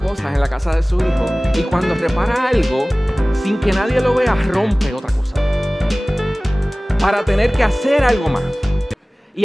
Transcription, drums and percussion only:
0.08 closed hi-hat
0.18 closed hi-hat
0.35 kick, closed hi-hat
0.45 kick, closed hi-hat
0.62 kick, closed hi-hat
0.72 kick, closed hi-hat
0.90 kick, closed hi-hat
1.00 kick, closed hi-hat
1.17 closed hi-hat
1.27 closed hi-hat
1.44 kick, closed hi-hat
1.54 snare, closed hi-hat
1.71 closed hi-hat
1.81 closed hi-hat
1.99 closed hi-hat
2.08 kick, snare, closed hi-hat
2.26 closed hi-hat
2.36 closed hi-hat
2.53 kick, closed hi-hat
2.63 snare, closed hi-hat
2.80 closed hi-hat
2.90 kick, closed hi-hat
3.08 closed hi-hat
3.18 kick, closed hi-hat
3.35 closed hi-hat
3.45 closed hi-hat
3.62 kick, closed hi-hat
3.72 snare, closed hi-hat
3.89 closed hi-hat
3.99 closed hi-hat
4.17 closed hi-hat
4.26 kick, snare, closed hi-hat
4.44 closed hi-hat
4.54 closed hi-hat
4.71 kick, closed hi-hat
4.81 snare, closed hi-hat
4.98 closed hi-hat
5.08 kick, open hi-hat
5.25 closed hi-hat
5.36 kick, closed hi-hat
5.53 closed hi-hat
5.63 closed hi-hat
5.80 kick, closed hi-hat
5.90 snare, closed hi-hat
6.07 closed hi-hat
6.18 closed hi-hat
6.35 closed hi-hat
6.45 kick, snare, closed hi-hat
6.62 closed hi-hat
6.72 closed hi-hat
6.90 kick, closed hi-hat
7.00 snare, closed hi-hat
7.17 closed hi-hat
7.27 kick, open hi-hat
7.44 closed hi-hat
7.54 kick, closed hi-hat
7.72 closed hi-hat
7.82 closed hi-hat
7.99 kick, closed hi-hat
8.09 snare, closed hi-hat
8.26 closed hi-hat
8.36 open hi-hat
8.53 closed hi-hat
8.63 kick, snare, closed hi-hat
8.81 closed hi-hat
8.91 closed hi-hat

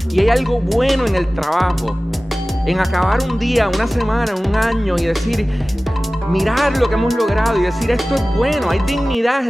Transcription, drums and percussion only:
0.00 closed hi-hat
0.10 closed hi-hat
0.18 kick
0.28 low woodblock
0.36 closed hi-hat, shaker
0.46 low woodblock
0.71 kick, closed hi-hat, shaker
0.89 snare
0.99 low woodblock
1.07 kick, closed hi-hat
1.17 low woodblock
1.43 closed hi-hat
1.52 closed hi-hat
1.60 kick
1.70 low woodblock
1.78 closed hi-hat, shaker
1.88 low woodblock
2.13 kick, closed hi-hat, shaker
2.31 snare
2.49 kick, closed hi-hat
2.85 closed hi-hat
2.94 closed hi-hat
3.02 kick
3.12 low woodblock
3.20 closed hi-hat, shaker
3.30 low woodblock
3.56 kick, closed hi-hat, shaker
3.73 snare
3.83 low woodblock
3.91 kick, closed hi-hat
4.00 low woodblock
4.27 closed hi-hat
4.36 closed hi-hat
4.44 kick
4.54 low woodblock
4.62 closed hi-hat, shaker
4.72 low woodblock
4.98 kick, closed hi-hat, shaker
5.15 snare
5.33 kick, closed hi-hat
5.60 kick
5.69 closed hi-hat
5.78 closed hi-hat
5.86 kick
5.96 low woodblock
6.04 closed hi-hat, shaker
6.13 low woodblock
6.40 kick, closed hi-hat, shaker
6.57 snare
6.67 low woodblock
6.75 kick, closed hi-hat
6.85 low woodblock
7.11 closed hi-hat
7.20 closed hi-hat
7.28 kick
7.38 low woodblock
7.46 closed hi-hat, shaker
7.55 low woodblock
7.82 kick, closed hi-hat, shaker
7.99 snare
8.17 kick, closed hi-hat
8.52 closed hi-hat
8.62 closed hi-hat
8.70 kick
8.80 low woodblock
8.88 closed hi-hat, shaker
8.98 low woodblock

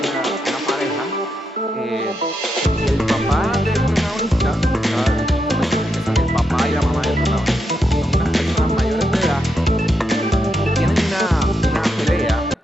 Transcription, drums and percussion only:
0.03 snare, closed hi-hat, ride
0.24 snare, closed hi-hat, ride
0.37 closed hi-hat
0.47 snare, clap, closed hi-hat, open hi-hat
0.59 ride
0.68 snare, closed hi-hat, ride
0.81 closed hi-hat
2.44 snare
2.56 snare
2.66 kick, closed hi-hat, ride
2.78 closed hi-hat
2.87 kick, closed hi-hat, ride
3.00 closed hi-hat
3.09 snare, clap, closed hi-hat, ride
3.31 kick, closed hi-hat, ride
3.44 closed hi-hat
3.54 closed hi-hat, ride
3.75 closed hi-hat, ride
3.88 closed hi-hat
3.97 snare, clap, closed hi-hat, open hi-hat
4.09 ride
4.19 closed hi-hat, ride
4.31 kick, closed hi-hat
4.40 kick, closed hi-hat, ride
4.53 closed hi-hat
4.63 kick, closed hi-hat, ride
4.75 closed hi-hat
4.84 snare, clap, closed hi-hat, ride
4.96 snare
5.06 kick, closed hi-hat, ride
5.18 closed hi-hat
5.28 kick, closed hi-hat, ride
5.50 closed hi-hat, ride
5.62 snare, closed hi-hat
5.72 snare, clap, closed hi-hat, ride
5.94 closed hi-hat, ride
6.06 closed hi-hat
6.16 kick, closed hi-hat, ride
6.28 closed hi-hat
6.38 kick, closed hi-hat, ride
6.50 closed hi-hat
6.60 snare, clap, closed hi-hat, ride
6.82 kick, closed hi-hat, ride
6.94 closed hi-hat
7.03 closed hi-hat, ride
7.25 closed hi-hat, ride
7.38 closed hi-hat
7.48 snare, clap, closed hi-hat, open hi-hat
7.60 ride
7.69 closed hi-hat, ride
7.82 kick, closed hi-hat
7.91 kick, closed hi-hat, ride
8.04 closed hi-hat
8.13 kick, closed hi-hat, ride
8.26 closed hi-hat
8.35 snare, clap, closed hi-hat, ride
8.47 snare, closed hi-hat
8.57 kick, closed hi-hat, ride
8.69 closed hi-hat
8.78 kick, closed hi-hat, ride
8.91 closed hi-hat
9.01 closed hi-hat, ride
9.13 snare, closed hi-hat
9.23 snare, clap, closed hi-hat, ride
9.44 closed hi-hat, ride
9.57 closed hi-hat
9.66 kick, closed hi-hat, ride
9.79 closed hi-hat
9.88 kick, closed hi-hat, ride
10.01 closed hi-hat
10.10 snare, clap, closed hi-hat, ride
10.32 kick, closed hi-hat, ride
10.44 closed hi-hat
10.54 closed hi-hat, ride
10.76 closed hi-hat, ride
10.88 closed hi-hat
10.97 snare, clap, closed hi-hat, open hi-hat
11.09 ride
11.20 closed hi-hat, ride
11.31 kick, closed hi-hat
11.41 kick, closed hi-hat, ride
11.53 closed hi-hat
11.63 kick, closed hi-hat, ride
11.75 closed hi-hat
11.85 snare, clap, closed hi-hat, ride
11.98 snare
12.07 kick, closed hi-hat, ride
12.19 closed hi-hat
12.29 kick, closed hi-hat, ride

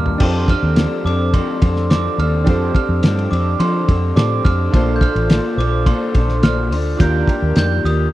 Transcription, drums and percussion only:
0.06 floor tom
0.20 kick, crash
0.48 kick, ride
0.76 snare, ride
1.07 ride
1.34 kick, ride
1.62 kick, ride
1.76 snare
1.90 snare, ride
2.19 ride
2.47 kick, ride
2.75 kick, ride
3.03 snare, ride
3.19 ride
3.33 ride
3.60 ride
3.89 kick, ride
4.17 snare, ride
4.45 kick, ride
4.74 kick, ride
5.01 kick, ride
5.16 ride
5.30 snare, ride
5.60 ride
5.86 kick, ride
6.15 kick, ride
6.29 snare
6.43 snare, ride
6.72 open hi-hat, ride
7.00 kick, hi-hat pedal, ride
7.27 kick, ride
7.56 snare, ride
7.86 ride

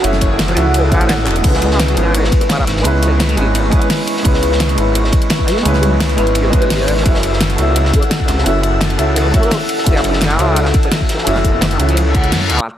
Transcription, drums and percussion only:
0.04 closed hi-hat, ride
0.13 snare
0.21 kick, closed hi-hat, ride
0.39 snare, closed hi-hat, ride
0.48 closed hi-hat
0.57 closed hi-hat, ride
0.74 closed hi-hat, ride
0.92 kick, closed hi-hat, ride
1.01 closed hi-hat
1.09 snare, closed hi-hat, ride
1.18 snare
1.27 clap, closed hi-hat, ride
1.36 closed hi-hat
1.44 kick, closed hi-hat, crash, ride
1.54 snare
1.62 closed hi-hat, ride
1.71 snare
1.79 snare, closed hi-hat, ride
1.88 closed hi-hat
1.97 closed hi-hat, ride
2.14 closed hi-hat, ride
2.24 snare
2.32 kick, closed hi-hat, ride
2.41 closed hi-hat
2.49 snare, closed hi-hat, ride
2.59 kick
2.67 snare, closed hi-hat, ride
2.77 snare
2.84 closed hi-hat, ride
3.03 closed hi-hat, ride
3.20 snare, closed hi-hat, ride
3.29 closed hi-hat
3.37 closed hi-hat, ride
3.55 closed hi-hat, ride
3.71 kick, closed hi-hat, ride
3.82 closed hi-hat
3.90 snare, closed hi-hat, open hi-hat
3.99 ride
4.07 closed hi-hat, ride
4.17 snare
4.25 kick, closed hi-hat, ride
4.34 snare
4.42 closed hi-hat, ride
4.52 snare
4.60 snare, closed hi-hat, ride
4.69 closed hi-hat
4.78 closed hi-hat, ride
4.95 closed hi-hat, ride
5.04 snare
5.12 kick, closed hi-hat, ride
5.22 closed hi-hat
5.30 snare, closed hi-hat, ride
5.39 kick
5.48 snare, closed hi-hat, ride
5.57 snare
5.65 closed hi-hat, ride
5.74 snare
5.83 closed hi-hat, ride
6.00 snare, closed hi-hat, ride
6.09 closed hi-hat
6.18 closed hi-hat, ride
6.27 closed hi-hat
6.35 closed hi-hat, ride
6.53 kick, closed hi-hat, ride
6.62 closed hi-hat
6.70 snare, closed hi-hat, open hi-hat
6.79 snare, ride
6.88 closed hi-hat, ride
6.97 snare
7.06 kick, closed hi-hat, ride
7.15 snare
7.23 closed hi-hat, ride
7.33 snare
7.40 snare, closed hi-hat, ride
7.50 closed hi-hat
7.58 closed hi-hat, ride
7.76 closed hi-hat, ride
7.85 snare
7.93 kick, closed hi-hat, ride
8.02 closed hi-hat
8.11 snare, closed hi-hat, ride
8.20 kick
8.28 snare, closed hi-hat, ride
8.38 snare
8.46 closed hi-hat, ride
8.63 closed hi-hat, ride
8.81 snare, closed hi-hat, ride
8.90 closed hi-hat
8.99 closed hi-hat, ride
9.16 closed hi-hat, ride
9.34 kick, closed hi-hat, ride
9.43 closed hi-hat
9.51 snare, closed hi-hat, open hi-hat
9.60 ride
9.69 closed hi-hat, ride
9.78 snare
9.86 kick, closed hi-hat, ride
9.96 snare
10.04 closed hi-hat, ride
10.13 snare
10.21 snare, closed hi-hat, ride
10.31 closed hi-hat
10.39 closed hi-hat, ride
10.56 closed hi-hat, ride
10.65 snare
10.74 kick, closed hi-hat, ride
10.83 closed hi-hat
10.92 snare, closed hi-hat, ride
11.01 kick
11.09 snare, closed hi-hat, ride
11.18 snare
11.27 closed hi-hat, ride
11.36 snare
11.44 kick, closed hi-hat
11.61 snare, closed hi-hat, ride
11.71 closed hi-hat
11.80 closed hi-hat, ride
11.89 closed hi-hat
11.97 closed hi-hat, ride
12.15 kick, closed hi-hat, ride
12.24 closed hi-hat
12.32 snare, closed hi-hat, open hi-hat
12.41 snare, ride
12.50 closed hi-hat, ride

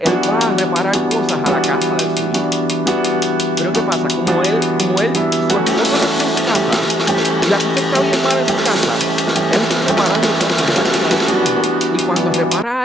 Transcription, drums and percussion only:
0.06 closed hi-hat
0.23 closed hi-hat
0.41 closed hi-hat
0.58 closed hi-hat
0.76 closed hi-hat
0.93 closed hi-hat
1.11 closed hi-hat
1.29 closed hi-hat
1.46 closed hi-hat
1.64 closed hi-hat
1.82 closed hi-hat
1.99 closed hi-hat
2.17 closed hi-hat
2.34 closed hi-hat
2.52 closed hi-hat
2.70 closed hi-hat
2.87 closed hi-hat
3.05 closed hi-hat
3.22 closed hi-hat
3.40 closed hi-hat
3.57 closed hi-hat
3.75 closed hi-hat
3.92 closed hi-hat
4.10 closed hi-hat
4.27 closed hi-hat
4.44 closed hi-hat
4.62 closed hi-hat
4.80 closed hi-hat
4.97 closed hi-hat
5.15 closed hi-hat
5.32 closed hi-hat
5.50 closed hi-hat
5.66 closed hi-hat, ride
5.77 snare
5.85 closed hi-hat, open hi-hat
5.94 snare
6.02 snare, closed hi-hat, ride
6.20 closed hi-hat, ride
6.37 closed hi-hat, ride
6.46 snare
6.55 closed hi-hat, ride
6.72 snare, closed hi-hat, ride
6.82 snare
6.90 closed hi-hat, ride
6.99 snare
7.07 closed hi-hat, ride
7.17 snare
7.25 closed hi-hat, ride
7.42 snare, closed hi-hat, ride
7.52 snare
7.60 closed hi-hat, ride
7.77 closed hi-hat, ride
7.95 closed hi-hat, ride
8.13 snare, closed hi-hat, ride
8.23 snare
8.30 closed hi-hat, ride
8.48 closed hi-hat, ride
8.57 snare
8.66 closed hi-hat, open hi-hat
8.74 snare
8.83 snare, closed hi-hat, ride
9.01 closed hi-hat, ride
9.18 closed hi-hat, ride
9.27 snare
9.36 closed hi-hat, ride
9.53 snare, closed hi-hat, ride
9.62 snare
9.70 snare, closed hi-hat, ride
9.80 snare
9.88 closed hi-hat, ride
9.97 snare, ride
10.05 snare, closed hi-hat
10.15 ride
10.23 snare, closed hi-hat, ride
10.33 snare
10.40 snare, closed hi-hat, ride
10.49 snare, ride
10.58 snare, closed hi-hat, ride
10.67 snare, ride
10.75 snare, closed hi-hat, ride
10.85 snare, ride
10.93 snare, closed hi-hat, ride
11.02 snare
11.11 snare, closed hi-hat, ride
11.20 snare, ride
11.28 closed hi-hat
11.46 closed hi-hat
11.64 closed hi-hat
11.81 closed hi-hat
11.99 closed hi-hat
12.16 closed hi-hat
12.34 closed hi-hat
12.51 closed hi-hat

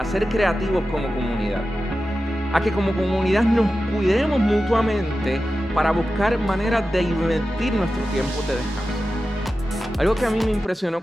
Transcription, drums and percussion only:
9.47 kick, clap, closed hi-hat
9.59 closed hi-hat
9.71 open hi-hat
9.83 clap
9.95 kick, closed hi-hat
10.06 closed hi-hat
10.18 clap, open hi-hat
10.30 closed hi-hat
10.42 kick, clap, closed hi-hat
10.54 closed hi-hat

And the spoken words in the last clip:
a ser creativos como comunidad. A que como comunidad nos cuidemos mutuamente para buscar maneras de invertir nuestro tiempo de descanso. Algo que a mí me impresionó